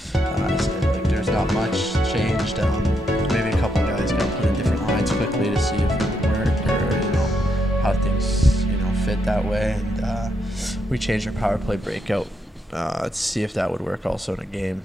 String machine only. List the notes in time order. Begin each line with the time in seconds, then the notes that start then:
0.15 F#3 E4 A4
3.76 D3 B3 C#4
5.56 F#3 G#3 A3
7.13 F#3 A3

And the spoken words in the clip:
Uh, I said like there's not much changed. Um, maybe a couple guys got put in different lines quickly to see if it would work, or you know how things you know fit that way, and uh, we changed our power play breakout uh, to see if that would work also in a game.